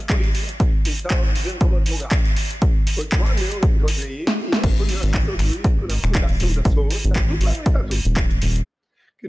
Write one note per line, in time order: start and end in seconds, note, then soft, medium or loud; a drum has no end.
0.09 kick loud
0.09 clap loud
0.09 closed hi-hat medium
0.24 closed hi-hat soft
0.35 open hi-hat loud
0.49 closed hi-hat medium
0.60 kick loud
0.60 closed hi-hat medium
0.85 open hi-hat loud
0.99 closed hi-hat medium
1.10 kick loud
1.10 clap loud
1.10 closed hi-hat medium
1.35 open hi-hat loud
1.50 closed hi-hat medium
1.61 kick loud
1.61 closed hi-hat medium
1.86 open hi-hat loud
2.00 closed hi-hat medium
2.11 kick loud
2.11 clap loud
2.11 closed hi-hat medium
2.25 closed hi-hat soft
2.36 open hi-hat loud
2.51 closed hi-hat medium
2.62 kick loud
2.62 closed hi-hat medium
2.87 open hi-hat loud
3.01 closed hi-hat soft
3.12 kick loud
3.12 clap loud
3.12 closed hi-hat medium
3.26 closed hi-hat soft
3.37 open hi-hat medium
3.52 closed hi-hat soft
3.63 kick loud
3.63 closed hi-hat medium
3.88 open hi-hat loud
4.02 closed hi-hat medium
4.27 snare medium
4.52 snare loud
4.63 4.75 G#1 medium
4.63 kick loud
4.63 closed hi-hat medium
4.63 crash loud
4.89 open hi-hat loud
5.03 5.36 G#1 loud
5.03 closed hi-hat medium
5.14 kick loud
5.14 clap loud
5.14 closed hi-hat medium
5.39 5.51 G#1 loud
5.39 finger snap medium
5.39 open hi-hat medium
5.53 closed hi-hat medium
5.64 kick loud
5.64 closed hi-hat medium
5.78 5.98 G#1 medium
5.90 open hi-hat loud
6.03 6.36 D#1 loud
6.03 finger snap medium
6.15 kick loud
6.15 clap loud
6.15 closed hi-hat medium
6.29 closed hi-hat soft
6.40 6.61 D#1 loud
6.40 open hi-hat medium
6.54 closed hi-hat medium
6.65 6.77 G#1 loud
6.65 kick loud
6.65 closed hi-hat medium
6.90 open hi-hat loud
7.04 7.37 G#1 loud
7.04 closed hi-hat medium
7.16 kick loud
7.16 clap loud
7.16 closed hi-hat medium
7.41 7.52 G#1 loud
7.41 open hi-hat loud
7.55 closed hi-hat medium
7.66 kick loud
7.66 closed hi-hat medium
7.80 8.00 G#1 medium
7.91 open hi-hat loud
8.05 8.38 D#1 loud
8.05 closed hi-hat medium
8.16 kick loud
8.16 clap loud
8.16 closed hi-hat medium
8.31 closed hi-hat soft
8.42 8.63 D#1 loud
8.42 open hi-hat loud
8.56 closed hi-hat medium